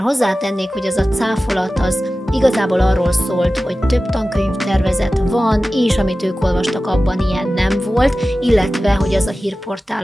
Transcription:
0.21 soft synth lead D5
0.73 soft synth lead C5
0.98 analog synth bass A1, analog synth pad C3 G3 A3 E4, soft synth lead G4, kick
1.11 synth pluck G3 C4 E4 A4
1.24 soft synth lead A4
1.38 analog synth bass A1, kick
1.50 snare, clap
1.69 soft synth lead D5
1.76 analog synth bass G1, synth pluck G3 C4 E4 A4, soft synth lead C5, kick
2.28 analog synth bass A1, soft synth lead A4, kick
2.41 synth pluck G3 C4 E4 G4
2.53 snare, clap
2.79 analog synth bass A#1, soft synth lead B4
3.05 analog synth bass A1, soft synth lead C5, kick
3.18 synth pluck G3 C4 E4 A4
3.31 soft synth lead C5
3.44 analog synth bass A1, kick
3.57 snare, clap
3.82 analog synth bass C2, synth pluck G3 C4 E4 A4, soft synth lead E5
4.09 kick
4.34 analog synth bass A1, soft synth lead D5, kick
4.48 synth pluck G3 C4 E4 A4
4.60 snare, clap
4.74 analog synth bass C2
4.86 analog synth bass G1, soft synth lead C5, kick
4.99 analog synth bass F#1
5.12 analog synth bass F1, analog synth pad F3, soft synth lead G4, kick
5.25 synth pluck F3 C4 E4 A4
5.38 soft synth lead A4
5.51 analog synth bass F1, kick
5.63 snare, clap
5.90 analog synth bass E1, synth pluck F3 C4 E4 A4, soft synth lead C5, kick
6.41 analog synth bass F1, soft synth lead A4, kick
6.54 synth pluck F3 C4 E4 G4
6.67 snare, clap
6.93 analog synth bass G1, analog synth pad D3 G3 B3 F4, synth pluck F3 B3 D4 G4, soft synth lead B4
7.19 analog synth bass G1, soft synth lead D5, kick
7.32 synth pluck F3 B3 D4 F4
7.45 soft synth lead B4
7.58 analog synth bass G1, kick
7.70 snare, clap
7.97 analog synth bass F1, synth pluck F3 B3 D4 G4, soft synth lead B4, kick
8.23 kick
8.49 analog synth bass G1, kick
8.61 synth pluck F3 B3 D4 G4
8.74 snare, clap
8.87 analog synth bass A1
9.00 analog synth bass A1, analog synth pad C3 G3 A3 E4, synth pluck E3 A3 C4 G4, soft synth lead A4, kick, crash

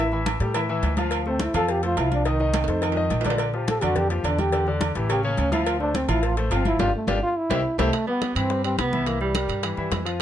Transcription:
Already playing: upright bass A1, trombone E4
0.00 grand piano E5
0.12 grand piano E3 E4 E5, high conga
0.26 cowbell, high conga, low agogo
0.40 upright bass A2, grand piano G3 G4 A4, cowbell, high conga
0.54 grand piano E3 E4 E5, cowbell, high conga, low agogo
0.69 grand piano E3 E4 E5, high conga
0.82 upright bass D2, cowbell, high conga, low timbale, low agogo
0.97 grand piano F3 F4 F5, cowbell, high conga, low agogo
1.11 cowbell, high conga, low agogo
1.26 grand piano A3 A4 C5, trombone C4, high conga
1.39 trombone E4, cowbell, high conga, low agogo
1.54 upright bass F2, grand piano F3 F4 F5, trombone A4, cowbell, low conga, low agogo
1.69 trombone G4, cowbell, high conga
1.83 grand piano A3 A4 C5, trombone F4, cowbell, high conga
1.97 upright bass C2, grand piano F3 F4 F5, trombone E4, cowbell, high conga, low timbale, low agogo
2.12 trombone D4, high conga, low agogo
2.25 grand piano D#3 D#4 D#5, trombone D#4, cowbell, high conga, low agogo
2.40 grand piano D#3 D#4 D#5, high conga
2.54 cowbell, high conga, high timbale, low agogo
2.64 upright bass F2, high timbale
2.68 grand piano A3 A4 C5, cowbell, high conga
2.82 grand piano D#3 D#4 D#5, cowbell, high conga, low agogo
2.92 low timbale
2.96 grand piano D#3 D#4 D#5, high conga
3.10 upright bass A#1, cowbell, high conga, low agogo
3.21 cowbell, low timbale
3.25 grand piano D3 D4 D5, high conga, low agogo
3.30 low timbale
3.38 cowbell, high conga, low agogo
3.54 grand piano F3 F4 G4, high conga
3.68 trombone A4, cowbell, high conga, low agogo
3.81 upright bass F2, grand piano D3 D4 D5, trombone F#4, cowbell, low conga, low agogo
3.96 trombone G4, cowbell, high conga, low conga
4.10 grand piano F3 F4 G4, trombone A#3, cowbell, high conga
4.24 upright bass E2, grand piano D3 D4 D5, trombone D4, cowbell, high conga, low agogo
4.39 trombone G4, high conga, low agogo
4.52 grand piano D3 D4 D5, cowbell, high conga, low agogo
4.67 grand piano D3 D4 D5, high conga
4.81 cowbell, high conga, low agogo
4.95 upright bass A1, grand piano E3 E4 G4, cowbell, high conga
5.09 grand piano C#3 C#4 C#5, trombone G4, cowbell, high conga, low agogo
5.24 grand piano C#3 C#4 C#5, trombone A#3, high conga
5.37 upright bass D2, trombone C#4, cowbell, high conga, low agogo
5.52 grand piano F3 F4 F5, trombone E4, cowbell, high conga, low agogo
5.66 trombone F4, cowbell, high conga, low agogo
5.80 grand piano A3 A4 C5, trombone D4, high conga
5.95 trombone C4, cowbell, high conga, low agogo
6.08 upright bass A1, grand piano F3 F4 F5, trombone E4, cowbell, low conga, low agogo
6.23 trombone F4, cowbell, high conga
6.37 grand piano A3 A4 C5, trombone A3, cowbell, high conga
6.51 upright bass G1, grand piano F3 F4 F5, trombone C4, cowbell, high conga, low timbale, low agogo
6.65 trombone E4, high conga, low agogo
6.79 upright bass G1, grand piano D4 F4 G4, trombone F4, cowbell, high conga, high timbale
6.96 trombone A3
7.07 upright bass G1, grand piano D4 F4 G4, trombone D4, cowbell, high conga, high timbale
7.23 trombone F4
7.38 trombone E4
7.50 upright bass C2, grand piano C4 E4 G4, cowbell, high conga, high timbale
7.78 upright bass C2, tenor saxophone A3, trombone A3, grand piano C4 E4 G4, cowbell, high conga, high timbale
7.93 high bongo, high conga, high timbale
8.07 grand piano G3 G4 B4, tenor saxophone B3, trombone B3, high conga
8.22 high bongo, high conga, high timbale
8.35 upright bass G2, grand piano E3 E4 E5, tenor saxophone C4, trombone C4, high conga, high timbale
8.50 grand piano G3 G4 B4, high bongo, high conga
8.64 grand piano G3 G4 B4, tenor saxophone C4, trombone C4, high conga, high timbale
8.78 upright bass C2, tenor saxophone B3, trombone B3, high bongo, low bongo, high conga, high timbale
8.93 grand piano E3 E4 E5, high conga
9.07 grand piano E3 E4 E5, tenor saxophone A#3, trombone A#3, high bongo, high timbale
9.21 tenor saxophone G3, trombone G3, high bongo, high conga
9.35 grand piano G3 G4 A#4, high bongo, high conga, high timbale
9.48 upright bass G2, high bongo, high conga, high timbale
9.63 grand piano E3 E4 E5, high bongo, high conga, high timbale
9.77 upright bass G2, grand piano E3 E4 E5, high bongo, high conga
9.91 upright bass F2, high bongo, low bongo, high conga, high timbale, low timbale
10.05 grand piano F3 F4 F5, high timbale

